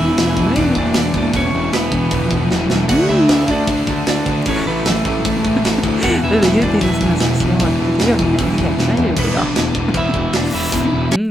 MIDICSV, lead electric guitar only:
0, 0, Header, 1, 2, 480
1, 0, Start_track
1, 0, Tempo, 390625
1, 1654, Time_signature, 4, 2, 24, 8
1, 13715, End_track
2, 0, Start_track
2, 0, Title_t, "Lead electric guitar"
2, 0, Program_c, 0, 29
2, 0, Note_on_c, 0, 64, 90
2, 0, Note_on_c, 0, 76, 106
2, 652, Note_off_c, 0, 64, 0
2, 695, Note_on_c, 0, 74, 102
2, 716, Note_off_c, 0, 76, 0
2, 723, Note_on_c, 0, 62, 73
2, 934, Note_off_c, 0, 62, 0
2, 942, Note_off_c, 0, 74, 0
2, 961, Note_on_c, 0, 74, 84
2, 978, Note_on_c, 0, 62, 76
2, 1172, Note_off_c, 0, 74, 0
2, 1181, Note_off_c, 0, 62, 0
2, 1200, Note_on_c, 0, 62, 69
2, 1208, Note_on_c, 0, 74, 80
2, 1412, Note_off_c, 0, 62, 0
2, 1432, Note_off_c, 0, 74, 0
2, 1432, Note_on_c, 0, 62, 59
2, 1447, Note_on_c, 0, 74, 78
2, 1646, Note_off_c, 0, 62, 0
2, 1669, Note_off_c, 0, 74, 0
2, 1674, Note_on_c, 0, 73, 101
2, 1686, Note_on_c, 0, 61, 77
2, 2116, Note_off_c, 0, 61, 0
2, 2131, Note_off_c, 0, 73, 0
2, 2136, Note_on_c, 0, 71, 80
2, 2145, Note_on_c, 0, 59, 63
2, 3043, Note_off_c, 0, 71, 0
2, 3047, Note_off_c, 0, 59, 0
2, 3555, Note_on_c, 0, 78, 102
2, 3576, Note_on_c, 0, 66, 82
2, 3791, Note_off_c, 0, 78, 0
2, 3796, Note_off_c, 0, 66, 0
2, 3796, Note_on_c, 0, 76, 121
2, 3809, Note_on_c, 0, 64, 89
2, 4255, Note_off_c, 0, 64, 0
2, 4297, Note_off_c, 0, 76, 0
2, 4310, Note_on_c, 0, 74, 108
2, 4322, Note_on_c, 0, 62, 90
2, 4971, Note_off_c, 0, 74, 0
2, 4977, Note_off_c, 0, 62, 0
2, 5026, Note_on_c, 0, 74, 86
2, 5038, Note_on_c, 0, 62, 77
2, 5466, Note_off_c, 0, 74, 0
2, 5472, Note_off_c, 0, 62, 0
2, 5499, Note_on_c, 0, 61, 76
2, 5511, Note_on_c, 0, 73, 93
2, 5718, Note_off_c, 0, 61, 0
2, 5725, Note_off_c, 0, 73, 0
2, 5739, Note_on_c, 0, 71, 101
2, 5749, Note_on_c, 0, 59, 71
2, 5960, Note_off_c, 0, 71, 0
2, 5962, Note_off_c, 0, 59, 0
2, 5968, Note_on_c, 0, 69, 82
2, 5974, Note_on_c, 0, 57, 65
2, 6883, Note_off_c, 0, 69, 0
2, 6887, Note_off_c, 0, 57, 0
2, 7421, Note_on_c, 0, 78, 125
2, 7426, Note_on_c, 0, 66, 85
2, 7643, Note_off_c, 0, 78, 0
2, 7645, Note_off_c, 0, 66, 0
2, 7664, Note_on_c, 0, 76, 118
2, 7671, Note_on_c, 0, 64, 88
2, 8108, Note_off_c, 0, 76, 0
2, 8112, Note_off_c, 0, 64, 0
2, 8147, Note_on_c, 0, 74, 100
2, 8162, Note_on_c, 0, 62, 77
2, 8375, Note_off_c, 0, 62, 0
2, 8388, Note_off_c, 0, 74, 0
2, 8388, Note_on_c, 0, 76, 87
2, 8394, Note_on_c, 0, 64, 77
2, 10743, Note_off_c, 0, 64, 0
2, 10789, Note_off_c, 0, 76, 0
2, 11294, Note_on_c, 0, 71, 95
2, 11305, Note_on_c, 0, 59, 71
2, 11509, Note_off_c, 0, 59, 0
2, 11516, Note_on_c, 0, 62, 94
2, 11521, Note_off_c, 0, 71, 0
2, 11521, Note_on_c, 0, 74, 101
2, 12181, Note_off_c, 0, 62, 0
2, 12252, Note_off_c, 0, 74, 0
2, 12255, Note_on_c, 0, 76, 109
2, 12263, Note_on_c, 0, 64, 82
2, 12691, Note_off_c, 0, 64, 0
2, 12716, Note_on_c, 0, 62, 81
2, 12727, Note_on_c, 0, 74, 82
2, 12733, Note_off_c, 0, 76, 0
2, 12934, Note_off_c, 0, 62, 0
2, 12941, Note_on_c, 0, 76, 96
2, 12958, Note_on_c, 0, 64, 83
2, 12960, Note_off_c, 0, 74, 0
2, 13620, Note_off_c, 0, 64, 0
2, 13661, Note_on_c, 0, 61, 87
2, 13664, Note_on_c, 0, 73, 90
2, 13682, Note_off_c, 0, 76, 0
2, 13715, Note_off_c, 0, 61, 0
2, 13715, Note_off_c, 0, 73, 0
2, 13715, End_track
0, 0, End_of_file